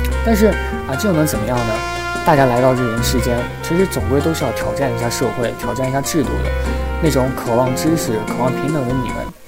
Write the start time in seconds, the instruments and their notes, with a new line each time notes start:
Already playing: upright bass C2, nylon-string guitar G3 B3 F4, trumpet B4
0.10 cuban tres C4, trumpet A#4, high bongo, maracas
0.30 trumpet A#4
0.52 cuban tres G4, high bongo, claves, maracas
0.71 upright bass F2, trumpet G4, maracas
0.93 cuban tres F4, trumpet F4, high bongo, maracas
1.14 trumpet G#4, cuban tres C5, claves
1.33 upright bass A#1, trumpet G4, high bongo, low bongo, maracas
1.54 trumpet F4, cuban tres A#4, maracas
1.75 high bongo, claves, maracas
1.95 cuban tres F4, high bongo, maracas
2.15 high bongo, maracas
2.36 upright bass G1, cuban tres B4, high bongo, maracas
2.56 high bongo, claves, maracas
2.76 cuban tres F4, trumpet D5, maracas
2.97 upright bass C2, trumpet B4, high bongo, low bongo, maracas
3.17 cuban tres C4, trumpet B4, high bongo, claves, maracas
3.37 cuban tres C4, trumpet A#4, high bongo, maracas
3.60 trumpet A#4
3.79 cuban tres G4, high bongo, claves, maracas
3.99 upright bass F2, trumpet G4, maracas
4.20 cuban tres F4, trumpet G#4, high bongo, maracas
4.40 trumpet G#4, cuban tres C5, claves, maracas
4.60 upright bass A#1, trumpet F4, high bongo, low bongo, maracas
4.81 trumpet F4, cuban tres A#4, maracas
5.01 high bongo, claves, maracas
5.22 cuban tres F4, high bongo, maracas
5.42 high bongo, maracas
5.62 upright bass G1, cuban tres B4, high bongo, maracas
5.83 high bongo, claves, maracas
6.03 cuban tres F4, trumpet D5, maracas
6.23 upright bass C2, trumpet B4, high bongo, low bongo, maracas
6.44 cuban tres C4, trumpet B4, high bongo, claves, maracas
6.65 nylon-string guitar C3 D#3 A#3 C4 G4, cuban tres C4, trumpet A#4, high bongo, maracas
6.78 trumpet C5
6.86 trumpet A#4
7.05 cuban tres G4, high bongo, claves, maracas
7.25 upright bass F2, nylon-string guitar D#3 A#3 C4 G4, trumpet G4, maracas
7.45 trumpet F4, cuban tres F4, muted nylon-string guitar stroke, high bongo, maracas
7.65 nylon-string guitar F3 G#3 C4 F4, trumpet G#4, cuban tres C5, claves
7.86 upright bass A#1, nylon-string guitar F3 G#3 C4 F4, trumpet G4, high bongo, low bongo, maracas
8.07 trumpet F4, cuban tres A#4, maracas
8.27 nylon-string guitar F3 A#3 C4 F4, high bongo, claves, maracas
8.47 cuban tres F4, high bongo, maracas
8.68 high bongo, maracas
8.88 upright bass G1, nylon-string guitar A#3 C4 F4, cuban tres B4, high bongo, maracas
9.09 muted nylon-string guitar stroke, high bongo, claves, maracas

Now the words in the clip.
但是啊，这又能怎么样呢？大家来到这人世间，其实总归都是要挑战一下社会、挑战一下制度的。那种渴望知识、渴望平等的你们，